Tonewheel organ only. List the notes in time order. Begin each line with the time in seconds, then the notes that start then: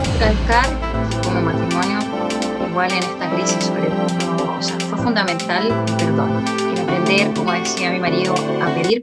0.22 A2 C4 E4 G4 B4
0.94 A2 C4 E4 G4 B4
1.53 A2 C4 E4 G4 B4
2.12 G3 C4 D4 F4 A4
2.60 G3 C4 D4 F4 A4
3.31 F3 G3 C4 D4 A4
3.91 G3 C4 D4 F4 A4
4.39 G3 C4 D4 F4 A4
4.98 A2 C4 E4 G4 B4
5.69 A2 C4 E4 G4 B4
6.29 A2 C4 E4 G4 B4
6.88 D3 A3 C4 E4 F#4
7.36 D3 A3 C4 E4 F#4
8.07 D3 A3 C4 E4 F#4
8.66 D3 A3 C4 E4 F#4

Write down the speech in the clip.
a recalcar que como matrimonio, igual en esta crisis sobre todo, o sea, fue fundamental el perdón el aprender, como decía mi marido, a pedir